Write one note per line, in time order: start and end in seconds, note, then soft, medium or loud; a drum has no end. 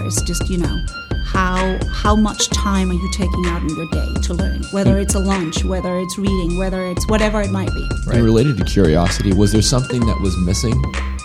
0.00 0.16 G#2 loud
0.00 0.12 D#6 medium
0.17 0.40 F1 loud
0.17 0.36 F6 medium
0.17 kick loud
0.17 closed hi-hat medium
0.41 0.63 F1 loud
0.41 kick loud
0.41 closed hi-hat medium
0.47 closed hi-hat medium
0.53 closed hi-hat medium
0.58 closed hi-hat soft
0.64 0.87 F1 loud
0.64 0.83 G6 medium
0.64 kick loud
0.64 closed hi-hat medium
0.88 1.06 F6 medium
0.88 closed hi-hat medium
1.11 1.34 F1 loud
1.11 1.30 G6 medium
1.11 kick medium
1.35 1.59 F1 loud
1.35 1.79 G#6 medium
1.35 kick loud
1.35 closed hi-hat medium
1.58 1.80 G#1 loud
1.58 clap loud
1.58 closed hi-hat medium
1.81 2.04 F1 loud
1.81 2.26 G6 medium
1.81 kick loud
1.81 closed hi-hat medium
2.05 2.27 F1 loud
2.05 kick loud
2.05 closed hi-hat medium
2.28 2.47 F6 medium
2.28 closed hi-hat medium
2.34 closed hi-hat medium
2.40 cross-stick loud
2.40 closed hi-hat medium
2.46 closed hi-hat soft
2.52 3.19 C2 loud
2.52 2.70 C6 loud
2.52 kick loud
2.52 closed hi-hat medium
2.75 2.94 D#6 medium
2.75 open hi-hat medium
2.99 3.17 C#6 medium
3.22 3.67 C2 loud
3.22 3.66 C6 medium
3.22 kick loud
3.22 closed hi-hat medium
3.34 kick loud
3.45 clap loud
3.45 closed hi-hat medium
3.69 3.87 D#6 medium
3.69 closed hi-hat loud
3.92 4.15 C2 loud
3.92 4.11 F6 medium
3.92 kick loud
3.92 closed hi-hat medium
4.16 4.38 C2 loud
4.16 kick loud
4.16 closed hi-hat medium
4.22 closed hi-hat medium
4.28 closed hi-hat medium
4.33 closed hi-hat soft
4.39 4.62 C2 loud
4.39 4.58 G6 loud
4.39 kick loud
4.39 closed hi-hat medium
4.62 4.81 F6 medium
4.62 open hi-hat medium
4.86 5.09 C2 loud
4.86 5.05 G6 medium
4.86 kick medium
5.09 5.32 C2 loud
5.09 5.28 F6 medium
5.09 kick loud
5.09 closed hi-hat medium
5.17 closed hi-hat medium
5.25 closed hi-hat medium
5.33 5.77 D#6 medium
5.33 clap loud
5.33 closed hi-hat medium
5.56 5.79 C2 loud
5.56 kick loud
5.56 cross-stick medium
5.56 closed hi-hat medium
5.80 5.98 C6 medium
6.27 6.72 F1 loud
6.27 6.45 C6 loud
6.27 kick loud
6.27 closed hi-hat medium
6.50 6.69 D#6 medium
6.50 open hi-hat medium
6.73 6.92 C#6 medium
6.97 7.45 F1 loud
6.97 7.41 C6 medium
6.97 kick loud
6.97 closed hi-hat medium
7.09 kick loud
7.20 clap loud
7.20 closed hi-hat medium
7.44 7.66 G#2 loud
7.44 7.62 D#6 medium
7.44 closed hi-hat loud
7.67 7.90 F1 loud
7.67 7.86 F6 medium
7.67 kick loud
7.67 closed hi-hat medium
7.91 8.13 F1 loud
7.91 kick loud
7.91 closed hi-hat medium
7.97 closed hi-hat medium
8.03 closed hi-hat medium
8.08 closed hi-hat soft
8.14 8.37 F1 loud
8.14 8.33 G6 loud
8.14 kick loud
8.14 closed hi-hat medium
8.38 8.56 F6 medium
8.38 closed hi-hat medium
8.61 8.84 F1 loud
8.61 8.80 G6 medium
8.61 kick loud
8.85 9.10 F1 loud
8.85 9.29 G#6 medium
8.85 kick loud
8.85 closed hi-hat medium
9.08 9.30 G#1 loud
9.08 clap loud
9.08 closed hi-hat medium
9.31 9.54 F1 loud
9.31 9.76 G6 medium
9.31 kick loud
9.31 closed hi-hat medium
9.55 9.77 F1 loud
9.55 kick loud
9.55 closed hi-hat medium
9.78 9.97 F6 medium
9.78 closed hi-hat medium
9.84 closed hi-hat medium
9.90 cross-stick loud
9.90 closed hi-hat medium
9.96 closed hi-hat soft
10.02 10.69 C2 loud
10.02 10.20 C6 loud
10.02 kick loud
10.02 closed hi-hat medium
10.25 10.44 D#6 medium
10.25 open hi-hat medium
10.49 10.67 C#6 medium
10.72 11.17 C2 loud
10.72 11.16 C6 medium
10.72 kick loud
10.72 closed hi-hat medium
10.84 kick loud
10.95 clap loud
10.95 closed hi-hat medium
11.19 11.24 D#6 medium
11.19 closed hi-hat medium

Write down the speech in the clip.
It's just you know how how much time are you taking out in your day to learn? Whether hmm. it's a lunch, whether it's reading, whether it's whatever it might be. right. And related to curiosity, was there something that was missing,